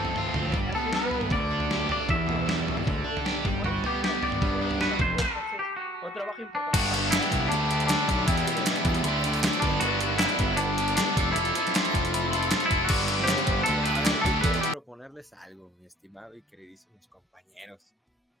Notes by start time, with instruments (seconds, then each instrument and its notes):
Already playing: overdriven electric guitar C3 F3 A3 C4, clean electric guitar A4
0.05 floor tom
0.16 overdriven electric guitar F4, mid tom
0.34 picked electric bass D2, overdriven electric guitar C4, floor tom, mid tom
0.52 picked electric bass G1, overdriven electric guitar G3, kick, floor tom
0.73 overdriven electric guitar B3, clean electric guitar A4, floor tom
0.93 overdriven electric guitar B3, clean electric guitar B4, snare
1.11 overdriven electric guitar G3, floor tom
1.21 mid tom
1.30 picked electric bass D2, overdriven electric guitar D3, clean electric guitar D5, kick, floor tom
1.51 overdriven electric guitar D4
1.60 floor tom
1.70 overdriven electric guitar G4, snare
1.89 overdriven electric guitar D4, clean electric guitar D5, floor tom
2.07 overdriven electric guitar E2, picked electric bass E2, clean electric guitar E5, kick, floor tom
2.26 overdriven electric guitar B2, floor tom
2.46 overdriven electric guitar G3, snare
2.65 overdriven electric guitar E3, floor tom
2.77 mid tom
2.85 picked electric bass D2, overdriven electric guitar D3, kick, floor tom
3.04 overdriven electric guitar D4
3.17 floor tom
3.25 overdriven electric guitar G4, snare
3.45 picked electric bass G1, overdriven electric guitar G3, kick, floor tom
3.64 picked electric bass G1, overdriven electric guitar G3, clean electric guitar F#4, floor tom
3.84 overdriven electric guitar B3, clean electric guitar G4, floor tom
4.04 overdriven electric guitar B3, clean electric guitar G4, snare
4.23 overdriven electric guitar G3, clean electric guitar D5, floor tom
4.32 mid tom
4.41 picked electric bass G2, overdriven electric guitar B3, kick, floor tom
4.61 overdriven electric guitar D4
4.71 floor tom
4.81 overdriven electric guitar F#4, clean electric guitar B4, snare
4.99 picked electric bass F1, overdriven electric guitar F2, clean electric guitar C5, kick, floor tom
5.19 clean electric guitar A4, kick, clap
5.59 clean electric guitar G4
5.76 clean electric guitar F#4
6.55 clean electric guitar D4
6.73 picked electric bass G1, overdriven electric guitar G2 D3 G3 B3 D4 G4, clean electric guitar F#4, glockenspiel A5, kick, closed hi-hat, crash
6.94 overdriven electric guitar G3 B3 D4 G4, closed hi-hat
7.11 overdriven electric guitar G2 D3, clean electric guitar E4, snare, clap, closed hi-hat
7.15 overdriven electric guitar G3 B3 D4 G4, glockenspiel G5
7.23 closed hi-hat
7.32 picked electric bass C2, kick, closed hi-hat
7.48 picked electric bass D2, overdriven electric guitar D3, clean electric guitar D4, closed hi-hat
7.53 overdriven electric guitar A3 D4 G4, glockenspiel B5
7.71 overdriven electric guitar A3 D4 G4, closed hi-hat
7.80 closed hi-hat
7.87 overdriven electric guitar D3, clean electric guitar D4, glockenspiel A5, snare, clap, closed hi-hat
7.91 overdriven electric guitar A3 D4 G4
8.09 picked electric bass B1, overdriven electric guitar A3 D4 G4, kick, closed hi-hat
8.27 picked electric bass E2, overdriven electric guitar E2 B2 E3 G3 B3, clean electric guitar E4, glockenspiel G5, kick, closed hi-hat
8.32 overdriven electric guitar G4
8.37 closed hi-hat
8.47 overdriven electric guitar E3 G3 B3 G4, closed hi-hat
8.57 snare, closed hi-hat
8.66 overdriven electric guitar E2 B2 E3 G3 B3 G4, snare, clap, closed hi-hat
8.76 closed hi-hat
8.85 picked electric bass E2, kick, closed hi-hat
8.95 closed hi-hat
9.03 picked electric bass D2, overdriven electric guitar D3 A3 D4, glockenspiel C6, closed hi-hat
9.08 overdriven electric guitar G4
9.24 overdriven electric guitar D4 G4, closed hi-hat
9.29 overdriven electric guitar A3
9.34 closed hi-hat
9.43 overdriven electric guitar D3 A3 D4 G4, snare, clap, closed hi-hat
9.53 closed hi-hat
9.60 picked electric bass G1, overdriven electric guitar G3 B3 D4 G4, clean electric guitar D4, glockenspiel B5, kick, closed hi-hat
9.64 overdriven electric guitar G2 D3
9.80 picked electric bass G1, overdriven electric guitar G2 D3 G3 B3 D4 G4, clean electric guitar F#4, closed hi-hat
10.01 overdriven electric guitar G3 B3 D4 G4, closed hi-hat
10.18 overdriven electric guitar G2 D3 G3 B3 D4 G4, clean electric guitar E4, glockenspiel B5, snare, clap, closed hi-hat
10.29 snare, closed hi-hat
10.39 picked electric bass G1, kick, closed hi-hat
10.57 clean electric guitar D4, closed hi-hat
10.78 overdriven electric guitar G3 B3 D4 G4, closed hi-hat
10.88 closed hi-hat
10.96 overdriven electric guitar G3 B3 D4 G4, clean electric guitar D4, snare, clap, closed hi-hat
11.16 picked electric bass F1, overdriven electric guitar F3 C4 F4 A4, glockenspiel D6, kick, closed hi-hat
11.32 picked electric bass F1, clean electric guitar E4, closed hi-hat
11.36 overdriven electric guitar F3 C4 F4 A4
11.45 closed hi-hat
11.55 overdriven electric guitar C4 F4 A4, closed hi-hat
11.67 snare, closed hi-hat
11.73 overdriven electric guitar F3 C4 F4 A4, glockenspiel C6, snare, clap, closed hi-hat
11.85 snare, closed hi-hat
11.94 picked electric bass F1, kick, closed hi-hat
12.05 closed hi-hat
12.14 glockenspiel B5, closed hi-hat
12.31 overdriven electric guitar C4 F4 A4, glockenspiel C6, closed hi-hat
12.43 closed hi-hat
12.50 overdriven electric guitar F3 C4 F4 A4, snare, clap, closed hi-hat
12.60 closed hi-hat
12.66 clean electric guitar E4, overdriven electric guitar A4
12.70 picked electric bass F1, overdriven electric guitar C4 F4, kick, closed hi-hat
12.83 overdriven electric guitar G2, clean electric guitar F#4, glockenspiel E6
12.87 picked electric bass G1, overdriven electric guitar D3 G3 B3 D4 G4, glockenspiel D6, kick, crash
13.08 overdriven electric guitar G3 B3 D4 G4, closed hi-hat
13.19 snare
13.24 overdriven electric guitar G2 G3, clean electric guitar G4, closed hi-hat
13.28 overdriven electric guitar D3 B3 D4 G4, snare, clap
13.38 closed hi-hat
13.47 picked electric bass G1, kick, closed hi-hat
13.60 clean electric guitar A4, glockenspiel F#6
13.66 picked electric bass D2, overdriven electric guitar D3 A3 D4 G4, glockenspiel E6, closed hi-hat
13.83 overdriven electric guitar D4 G4, clean electric guitar B4, closed hi-hat
13.88 overdriven electric guitar A3
13.95 closed hi-hat
14.05 overdriven electric guitar D3 A3 D4 G4, glockenspiel D6, snare, clap, closed hi-hat
14.21 picked electric bass D2, overdriven electric guitar D4 G4, clean electric guitar A4, kick
14.26 overdriven electric guitar A3, closed hi-hat
14.41 overdriven electric guitar E2 B2 E3 G3 B3 G4, picked electric bass E2, clean electric guitar B4, glockenspiel E6, kick, closed hi-hat
14.54 closed hi-hat
14.61 overdriven electric guitar E3 G3 B3 G4, clean electric guitar G4, closed hi-hat